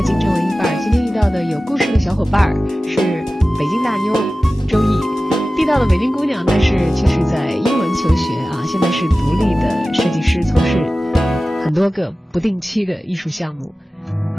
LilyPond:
<<
  \new Staff \with { instrumentName = "Flute" } { \time 4/4 \key cis \minor \tempo 4 = 103 a''8. gis''8. fis''2 r8 | r4 gis''8. bis''4.~ bis''16 cis'''8 | dis'''8 bis''2. r8 | r4 cis'''8. b''8. cis'''4 b''8 |
a''8. fis''16 gis''8. fis''16 e''4 fis''8 e''8 | }
  \new Staff \with { instrumentName = "Clean electric guitar" } { \time 4/4 \key cis \minor r4 <cis' e' gis' cis''>8 r4. <cis' e' gis' cis''>8 r8 | r4 <gis dis' fis' bis'>8 r4. <gis dis' fis' bis'>8 r8 | r4 <gis dis' fis' bis'>8 r4. <gis dis' fis' bis'>8 r8 | r4 <b e' gis' cis''>8 r4. <b e' gis' cis''>8 r8 |
r4 <a e' gis' cis''>8 r8 <b e' gis' cis''>8 r8 <b e' gis' cis''>8 r8 | }
  \new Staff \with { instrumentName = "Tine electric piano" } { \time 4/4 \key cis \minor << { r1 | r1 | r2. fis''8 gis''8 | r1 |
r1 | } \\ { <gis b cis' e' fis'>1 | <b bis dis' fis' gis'>1 | <bis dis' fis' gis'>2. <bis dis' fis' gis'>4 | <b dis' e' gis'>1 |
<gis b cis' e'>2 <b e' gis'>8 r8 <b e' gis'>8 r8 | } >> }
  \new Staff \with { instrumentName = "Fingered electric bass" } { \clef bass \time 4/4 \key cis \minor a,,8 r2 r8. gis,,16 g,,8 | gis,,8 r4 r16 a,,16 r4. g,,8 | gis,,8 r4 r16 fis,,16 r4 gis,,16 gis,,16 bis,,8 | cis,8 r4 r16 e,16 r4. gis,,8 |
a,,8 r4 r16 gis,,16 cis,8 r8 cis,8 r8 | }
  \new DrumStaff \with { instrumentName = "Drums" } \drummode { \time 4/4 hh8 hh16 hh16 <hh sn>16 hh16 <hh bd>16 hh16 <hh bd>16 hh16 hh16 hh16 <hh sn>16 bd16 hh16 <hh sn>16 | <hh bd>8 hh16 hh16 <hh sn>8 <hh sn>16 <hh bd>16 hh16 hh16 hh16 hh16 <hh sn>16 hh16 <hho bd>16 <hh sn>16 | hh16 hh16 hh16 hh16 <hh sn>8 hh16 hh16 <hh bd>8 hh16 hh16 <hh sn>16 bd16 hho16 <hh sn>16 | <hh bd>16 hh16 hh16 hh16 <hh sn>16 hh16 hh16 <hh bd>16 hh8 hh16 hh16 <hh sn>16 hh16 <hho bd>16 <hh sn>16 |
hh8 hh16 hh16 <hh sn>8 <hh bd>16 hh16 <cymc bd sn>4 <cymc bd sn>4 | }
>>